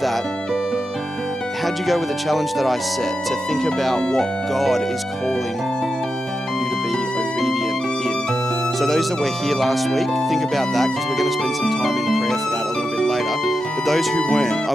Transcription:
0.00 G2 E5
0.24 D4
0.48 B4 D5
0.72 B3
0.94 D3 G5
1.17 B3
1.40 B4 F#5
1.63 D4
1.86 D3 G5
2.08 D4
2.32 B4 A5
2.55 D4
2.79 F#2 B5
3.03 D4
3.26 C5
3.50 C4
3.72 F#3 E5
3.95 C4
4.18 G2 F#5
4.43 D4
4.66 B4
4.89 B3
5.11 D3 G5
5.35 B3
5.57 C3 A5
5.82 E4
6.03 G4 G5
6.27 G3
6.48 C4 C6
6.71 G3
6.94 G4 B5
7.17 E4
7.38 C4 C6
7.61 E4
7.83 G4 D6
8.05 E4
8.27 B2 E6
8.50 F4
8.73 G4
8.96 G3
9.17 F3 D6
9.40 G3
9.62 C3 G5
9.85 E4
10.08 C5 A5
10.29 C4
10.52 G3 B5
10.74 C4
10.96 D3 C6
11.17 F#4
11.39 A4 D6
11.62 A3
11.83 D4 C6
12.07 A3
12.29 A4 E6
12.51 F#4
12.75 D4 D6
12.98 F#4
13.20 A4 C6
13.43 F#4
13.63 D#3 B5
13.85 F#4
14.06 A4
14.28 A3
14.51 D#4 E5

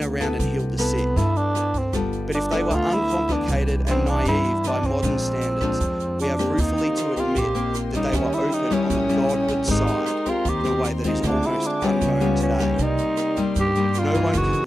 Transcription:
Already playing: D2 D3 B3 F4 A4
0.01 closed hi-hat, shaker
0.20 B3 E4 A4, cross-stick, closed hi-hat, shaker
0.39 C2 C3, kick, closed hi-hat, shaker
0.59 closed hi-hat, shaker
0.78 B3 E4 A4, cross-stick, closed hi-hat, shaker
0.98 closed hi-hat, shaker
1.16 G2 B3 E4 A4, kick, closed hi-hat, shaker
1.36 D4, closed hi-hat, shaker
1.55 B3 E4 A4, cross-stick, closed hi-hat, shaker
1.74 kick, closed hi-hat, shaker
1.78 C4
1.93 G1 G3 B3 F4 A4, kick, cross-stick, closed hi-hat, shaker
2.13 closed hi-hat, shaker
2.32 D4, closed hi-hat, shaker
2.51 B3 A4, cross-stick, closed hi-hat, shaker
2.70 D2 D3 F4, kick, closed hi-hat, shaker
2.90 E4, closed hi-hat, shaker
3.09 closed hi-hat, shaker
3.29 E3 B3 D4, kick, cross-stick, closed hi-hat, shaker
3.48 C2 C3, kick, closed hi-hat, shaker
3.67 closed hi-hat, shaker
3.87 E3 B3 D4, cross-stick, closed hi-hat, shaker
3.91 C4
4.06 D4, closed hi-hat, shaker
4.25 G2 E3 B3 D4 E4, kick, closed hi-hat, shaker
4.44 closed hi-hat, shaker
4.64 E3 B3 D4, cross-stick, closed hi-hat, shaker
4.83 C4, kick, closed hi-hat, shaker
5.03 A#1 A#2 F3 G#3 D4, kick, cross-stick, closed hi-hat, shaker
5.22 closed hi-hat, shaker
5.41 closed hi-hat, shaker
5.61 F3 G#3 D4, kick, cross-stick, closed hi-hat, shaker
5.80 F2, kick, closed hi-hat, shaker
6.00 closed hi-hat, shaker
6.19 D4, closed hi-hat, shaker
6.39 A#3 C4 G4, cross-stick, closed hi-hat, shaker
6.55 D#2 D#3 G4 A#4 D#5 G5 C6, kick, closed hi-hat, shaker
6.59 D#4 C5 F5
6.77 closed hi-hat, shaker
6.97 cross-stick, closed hi-hat, shaker
7.16 A#3 C4 F4 G4, kick, closed hi-hat, shaker
7.36 A#1 A#2 G4, kick, closed hi-hat, shaker
7.55 A#3 C4 G4, closed hi-hat, shaker
7.72 G4 A#4 C5 F5, cross-stick, closed hi-hat, shaker
7.93 G3 C#4 D#4, kick, closed hi-hat, shaker
8.10 D#2 D#3 G4 A#4 C#5 E5 D#6, kick, cross-stick, closed hi-hat, shaker
8.15 C#4 E5
8.32 E4, closed hi-hat, shaker
8.52 D#4, closed hi-hat, shaker
8.70 G3 C#4 E4, kick, cross-stick, closed hi-hat, shaker
8.90 A#1 A#2, kick, closed hi-hat, shaker
9.09 G3 C#4 E4, closed hi-hat, shaker
9.29 closed hi-hat, shaker
9.33 C#4
9.48 kick, cross-stick, closed hi-hat, shaker
9.64 G#1 G#3 C4 G4 A#4 C5 C6, kick, closed hi-hat
9.68 D#4 A#4 D#5 A#5, shaker
9.87 closed hi-hat, shaker
10.06 cross-stick, closed hi-hat, shaker
10.26 C4 F4 G4 A#4, kick, closed hi-hat, shaker
10.45 D#2 D#3 G4, kick, closed hi-hat, shaker
10.64 C4 G4 A#4, closed hi-hat, shaker
10.84 cross-stick, closed hi-hat, shaker
11.04 G#3 C4 D#4 F4, kick, closed hi-hat, shaker
11.20 D2 D3 F4 G#4 C5 G#5 D6, kick, cross-stick, closed hi-hat, shaker
11.26 D4 E5
11.43 E4, closed hi-hat, shaker
11.62 closed hi-hat, shaker
11.66 D4
11.81 G3 B3 F4, kick, cross-stick, closed hi-hat, shaker
11.85 C#4
11.98 C#2 C#3 F4 G4 B4 G5 C#6, kick, closed hi-hat, shaker
12.02 B4 F5
12.20 G3 B3 F4, closed hi-hat, shaker
12.40 C#4, closed hi-hat, shaker
12.59 G3 A#3 D#4, kick, cross-stick, closed hi-hat, shaker
12.75 C2 D#4 G4, shaker
12.79 C3 D#4 A#4 D5 G5 C6, kick, closed hi-hat
12.98 closed hi-hat, shaker
13.17 cross-stick, closed hi-hat, shaker
13.36 G3 A#3 D#4, kick, closed hi-hat, shaker
13.56 G2 G4, kick, closed hi-hat, shaker
13.75 G3 A#3 D#4, closed hi-hat, shaker
13.94 cross-stick, closed hi-hat, shaker
13.98 F4
14.14 E3 A#3 D#4, kick, closed hi-hat, shaker
14.33 F#1 F#2 A#3 F#4 G#4 A#4 G#5 D#6, kick, cross-stick, closed hi-hat, shaker
14.38 D#5
14.53 closed hi-hat, shaker

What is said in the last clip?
around and healed the sick. But if they were uncomplicated and naive by modern standards, we have ruefully to admit that they were open on the Godward side in a way that is almost unknown today. No one can